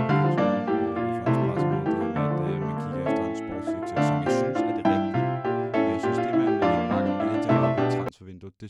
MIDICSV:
0, 0, Header, 1, 2, 480
1, 0, Start_track
1, 0, Key_signature, -1, "minor"
1, 0, Tempo, 597015
1, 303, Time_signature, 6, 3, 24, 8
1, 3192, Tempo, 584795
1, 6569, End_track
2, 0, Start_track
2, 0, Title_t, "Grand piano"
2, 0, Program_c, 0, 0
2, 0, Note_on_c, 0, 65, 82
2, 72, Note_on_c, 0, 50, 90
2, 73, Note_on_c, 0, 55, 76
2, 74, Note_on_c, 0, 77, 76
2, 185, Note_off_c, 0, 55, 0
2, 192, Note_on_c, 0, 53, 70
2, 216, Note_off_c, 0, 50, 0
2, 217, Note_off_c, 0, 77, 0
2, 284, Note_off_c, 0, 65, 0
2, 301, Note_on_c, 0, 62, 84
2, 302, Note_off_c, 0, 53, 0
2, 302, Note_on_c, 0, 43, 75
2, 304, Note_on_c, 0, 58, 80
2, 305, Note_on_c, 0, 74, 81
2, 447, Note_off_c, 0, 62, 0
2, 448, Note_off_c, 0, 43, 0
2, 540, Note_on_c, 0, 45, 78
2, 542, Note_on_c, 0, 67, 81
2, 686, Note_off_c, 0, 45, 0
2, 688, Note_off_c, 0, 67, 0
2, 773, Note_on_c, 0, 65, 66
2, 775, Note_on_c, 0, 46, 67
2, 921, Note_off_c, 0, 65, 0
2, 923, Note_off_c, 0, 46, 0
2, 992, Note_off_c, 0, 58, 0
2, 1015, Note_on_c, 0, 64, 85
2, 1016, Note_on_c, 0, 48, 75
2, 1017, Note_on_c, 0, 57, 72
2, 1131, Note_off_c, 0, 57, 0
2, 1137, Note_on_c, 0, 55, 57
2, 1163, Note_off_c, 0, 64, 0
2, 1164, Note_off_c, 0, 48, 0
2, 1252, Note_off_c, 0, 55, 0
2, 1257, Note_on_c, 0, 50, 62
2, 1259, Note_on_c, 0, 65, 63
2, 1260, Note_on_c, 0, 53, 55
2, 1373, Note_off_c, 0, 53, 0
2, 1374, Note_on_c, 0, 55, 63
2, 1405, Note_off_c, 0, 50, 0
2, 1406, Note_off_c, 0, 65, 0
2, 1490, Note_off_c, 0, 55, 0
2, 1493, Note_on_c, 0, 67, 70
2, 1494, Note_on_c, 0, 52, 64
2, 1495, Note_on_c, 0, 57, 58
2, 1612, Note_off_c, 0, 57, 0
2, 1612, Note_on_c, 0, 58, 61
2, 1644, Note_off_c, 0, 52, 0
2, 1644, Note_off_c, 0, 67, 0
2, 1704, Note_off_c, 0, 74, 0
2, 1731, Note_off_c, 0, 58, 0
2, 1734, Note_on_c, 0, 50, 64
2, 1736, Note_on_c, 0, 69, 64
2, 1736, Note_on_c, 0, 74, 57
2, 1738, Note_on_c, 0, 57, 60
2, 1853, Note_on_c, 0, 53, 55
2, 1855, Note_off_c, 0, 57, 0
2, 1973, Note_off_c, 0, 53, 0
2, 1978, Note_on_c, 0, 55, 57
2, 2096, Note_off_c, 0, 55, 0
2, 2104, Note_on_c, 0, 57, 56
2, 2219, Note_off_c, 0, 57, 0
2, 2223, Note_on_c, 0, 58, 47
2, 2340, Note_off_c, 0, 58, 0
2, 2345, Note_on_c, 0, 60, 51
2, 2441, Note_off_c, 0, 50, 0
2, 2441, Note_off_c, 0, 74, 0
2, 2442, Note_off_c, 0, 69, 0
2, 2460, Note_on_c, 0, 61, 64
2, 2461, Note_off_c, 0, 60, 0
2, 2461, Note_on_c, 0, 76, 59
2, 2464, Note_on_c, 0, 45, 64
2, 2464, Note_on_c, 0, 69, 63
2, 2816, Note_off_c, 0, 61, 0
2, 2827, Note_on_c, 0, 62, 50
2, 2947, Note_off_c, 0, 62, 0
2, 2952, Note_on_c, 0, 64, 59
2, 3069, Note_off_c, 0, 64, 0
2, 3074, Note_on_c, 0, 65, 54
2, 3168, Note_off_c, 0, 76, 0
2, 3170, Note_off_c, 0, 45, 0
2, 3170, Note_off_c, 0, 69, 0
2, 3187, Note_on_c, 0, 77, 71
2, 3188, Note_on_c, 0, 62, 90
2, 3189, Note_off_c, 0, 65, 0
2, 3189, Note_on_c, 0, 50, 70
2, 3189, Note_on_c, 0, 57, 74
2, 3339, Note_off_c, 0, 50, 0
2, 3339, Note_off_c, 0, 57, 0
2, 3339, Note_off_c, 0, 62, 0
2, 3432, Note_on_c, 0, 46, 70
2, 3432, Note_on_c, 0, 60, 75
2, 3433, Note_on_c, 0, 67, 89
2, 3582, Note_off_c, 0, 46, 0
2, 3582, Note_off_c, 0, 60, 0
2, 3582, Note_off_c, 0, 67, 0
2, 3669, Note_on_c, 0, 62, 61
2, 3670, Note_on_c, 0, 65, 72
2, 3673, Note_on_c, 0, 45, 61
2, 3821, Note_off_c, 0, 62, 0
2, 3822, Note_off_c, 0, 65, 0
2, 3823, Note_off_c, 0, 45, 0
2, 3892, Note_off_c, 0, 77, 0
2, 3913, Note_on_c, 0, 79, 74
2, 3915, Note_on_c, 0, 43, 72
2, 3915, Note_on_c, 0, 64, 87
2, 4065, Note_off_c, 0, 43, 0
2, 4151, Note_on_c, 0, 65, 75
2, 4153, Note_on_c, 0, 48, 63
2, 4302, Note_off_c, 0, 65, 0
2, 4304, Note_off_c, 0, 48, 0
2, 4401, Note_on_c, 0, 46, 73
2, 4403, Note_on_c, 0, 67, 80
2, 4549, Note_off_c, 0, 46, 0
2, 4551, Note_off_c, 0, 67, 0
2, 4616, Note_off_c, 0, 79, 0
2, 4617, Note_off_c, 0, 64, 0
2, 4641, Note_on_c, 0, 69, 84
2, 4642, Note_on_c, 0, 76, 70
2, 4643, Note_on_c, 0, 45, 75
2, 4644, Note_on_c, 0, 61, 80
2, 4790, Note_off_c, 0, 69, 0
2, 4791, Note_off_c, 0, 45, 0
2, 4884, Note_on_c, 0, 46, 76
2, 4885, Note_on_c, 0, 67, 85
2, 5000, Note_off_c, 0, 67, 0
2, 5005, Note_on_c, 0, 65, 73
2, 5032, Note_off_c, 0, 46, 0
2, 5120, Note_off_c, 0, 65, 0
2, 5130, Note_on_c, 0, 64, 76
2, 5132, Note_on_c, 0, 45, 69
2, 5243, Note_off_c, 0, 64, 0
2, 5244, Note_on_c, 0, 67, 81
2, 5278, Note_off_c, 0, 45, 0
2, 5342, Note_off_c, 0, 76, 0
2, 5343, Note_off_c, 0, 61, 0
2, 5360, Note_off_c, 0, 67, 0
2, 5366, Note_on_c, 0, 41, 71
2, 5366, Note_on_c, 0, 62, 78
2, 5367, Note_on_c, 0, 74, 78
2, 5370, Note_on_c, 0, 65, 93
2, 5481, Note_off_c, 0, 62, 0
2, 5486, Note_on_c, 0, 58, 66
2, 5514, Note_off_c, 0, 41, 0
2, 5600, Note_off_c, 0, 58, 0
2, 5606, Note_on_c, 0, 43, 71
2, 5607, Note_on_c, 0, 60, 69
2, 5721, Note_off_c, 0, 60, 0
2, 5724, Note_on_c, 0, 62, 73
2, 5753, Note_off_c, 0, 43, 0
2, 5839, Note_off_c, 0, 62, 0
2, 5840, Note_on_c, 0, 45, 73
2, 5842, Note_on_c, 0, 64, 74
2, 5957, Note_off_c, 0, 64, 0
2, 5959, Note_on_c, 0, 62, 78
2, 5987, Note_off_c, 0, 45, 0
2, 6059, Note_off_c, 0, 74, 0
2, 6060, Note_off_c, 0, 65, 0
2, 6074, Note_off_c, 0, 62, 0
2, 6080, Note_on_c, 0, 64, 82
2, 6080, Note_on_c, 0, 76, 75
2, 6082, Note_on_c, 0, 48, 74
2, 6082, Note_on_c, 0, 57, 91
2, 6134, Note_off_c, 0, 76, 0
2, 6137, Note_on_c, 0, 74, 66
2, 6192, Note_off_c, 0, 74, 0
2, 6197, Note_on_c, 0, 76, 77
2, 6226, Note_off_c, 0, 64, 0
2, 6227, Note_off_c, 0, 48, 0
2, 6227, Note_off_c, 0, 57, 0
2, 6315, Note_on_c, 0, 62, 90
2, 6316, Note_on_c, 0, 47, 81
2, 6316, Note_on_c, 0, 67, 74
2, 6462, Note_off_c, 0, 47, 0
2, 6462, Note_off_c, 0, 62, 0
2, 6462, Note_off_c, 0, 67, 0
2, 6569, Note_off_c, 0, 76, 0
2, 6569, End_track
0, 0, End_of_file